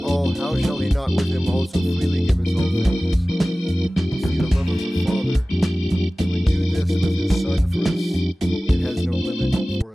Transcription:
Already playing: A3 C4 D4 F4 A4
0.08 F2, closed hi-hat, muted conga
0.24 A3 C4 D4 F4 C5
0.35 muted fingered electric bass stroke, closed hi-hat
0.51 C2
0.63 muted fingered electric bass stroke, closed hi-hat, high conga
0.79 G2
0.91 kick, closed hi-hat
1.07 F2 A3 C4 D4 F4 G4
1.18 snare, closed hi-hat, muted conga
1.46 F2, closed hi-hat, muted conga, high conga
1.73 F2 A3 C4 D4 F4 A4, closed hi-hat, high conga
2.01 F2, closed hi-hat, muted conga
2.29 F2, kick, closed hi-hat, muted conga
2.45 G3 C4 D#4 F4 A#4
2.57 closed hi-hat, low conga
2.73 A2
2.85 kick, closed hi-hat, high conga
3.01 F2
3.13 kick, closed hi-hat
3.28 F3 G3 C4 D#4 F4 A#4
3.40 snare, closed hi-hat, muted conga, low conga
3.68 F2, closed hi-hat, muted conga
3.85 high conga
3.96 F2 G3 C4 D#4 F4 G4, snare, high conga
4.12 muted fingered electric bass stroke, high tom, high conga
4.23 D#2, mid tom, low conga
4.40 floor tom, low conga
4.51 F2, kick, closed hi-hat, crash, muted conga
4.67 G3 A#3 D4 F4 A4
4.79 muted fingered electric bass stroke, closed hi-hat
4.96 F2
5.07 closed hi-hat, high conga
5.24 C3
5.35 kick, closed hi-hat
5.49 F2 G3 A#3 D4 F4 G4
5.63 snare, closed hi-hat, muted conga
5.90 F2, closed hi-hat, muted conga, high conga
6.18 F2 G3 A#3 D4 F4 A4, closed hi-hat, high conga
6.45 F2 G3 D4 D#4 F4 A#4, kick, closed hi-hat, muted conga
6.75 F2, closed hi-hat, muted conga
6.89 G3 D4 D#4 F4 A#4
7.03 closed hi-hat, low conga
7.19 G2
7.30 muted fingered electric bass stroke, kick, closed hi-hat, high conga
7.47 F2
7.57 kick, closed hi-hat
7.72 F3 G3 D4 D#4 F4 G4
7.85 snare, closed hi-hat, muted conga, low conga
8.14 F2, closed hi-hat, muted conga
8.41 F2 G3 D4 D#4 F4 A4, closed hi-hat, high conga
8.68 F2 A3 C4 D4 F4 A4, kick, closed hi-hat
8.97 F2, closed hi-hat, muted conga
9.12 A3 C4 D4 F4 C5
9.24 muted fingered electric bass stroke, closed hi-hat
9.40 C2
9.52 muted fingered electric bass stroke, closed hi-hat, high conga
9.69 G2

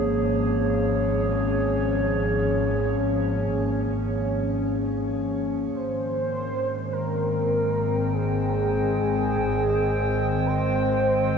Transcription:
Already playing: G#1 F3 A#3 C#4 G#4 C#5
5.74 G#1 D#3 C5
6.26 G#3
6.74 C4
6.93 A#4
7.01 G5
7.54 C5
8.13 G#4
10.46 C5

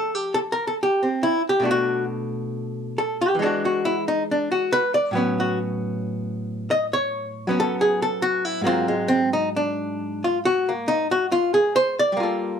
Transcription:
Already playing: F3 A3 G4 A4
0.15 G4
0.34 A4
0.52 A#4
0.67 A4
0.83 G4
1.03 C4
1.23 E4
1.49 G4
1.60 B2 A3 D4
1.65 F#4
1.71 F#4
2.98 A4
3.21 G4
3.35 E3
3.39 G#3 D4 G#4
3.46 F#4
3.65 F#4
3.85 E4
4.08 D#4
4.31 D4
4.52 F#4
4.73 B4
4.94 D5
5.11 A2 F#3
5.15 B3 C#4
5.40 F#4
6.71 D#5
6.93 C#5
7.47 F#3 B3 C#4
7.60 A4
7.81 G#4
8.02 A4
8.22 F#4
8.45 E4
8.61 G#2 F#3 A#3
8.66 C4 F4
8.88 G#3
9.08 C4
9.33 D#4
9.56 D4
10.24 F4
10.45 F#4
10.69 A#3
10.88 D#4
11.11 F#4
11.32 F4
11.54 G#4
11.76 C5
11.99 D5
12.12 G3
12.17 A#3 F4
12.23 A4

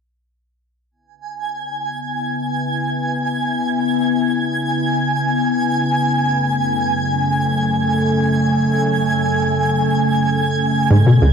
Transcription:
0.91 C#3 B3 E4 G#5
5.91 F#2 A3
10.91 G#2 B3 E4
11.07 B2
11.22 C#2

